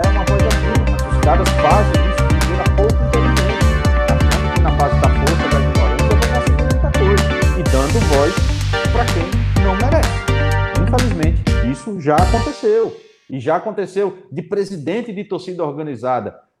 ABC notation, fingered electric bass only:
X:1
M:4/4
L:1/16
Q:1/4=126
K:Gm
V:1 name="Fingered electric bass" clef=bass
z2 C,, z3 C,,3 C,, C,,4 C,,2 | z2 C,, C,,3 C,,3 C,, C,,4 D,,2 | z2 D,, D,,3 D,,3 D,, z4 D,,2 | z2 D,, D,,3 D,,3 D,, D,,4 D,, z |
z2 G,,,4 G,,,4 G,,,4 G,,,2- | G,,,2 G,,,4 G,,,4 G,,,4 G,,,2 | G,,, z4 z G,,,2 z8 |]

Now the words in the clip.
É uma voz ativa, mas os caras fazem isso de maneira pouco inteligente, achando que na base da força, da ignorância, vão conseguir muita coisa e dando voz para quem não merece. Infelizmente, isso já aconteceu. E já aconteceu de presidente de torcida organizada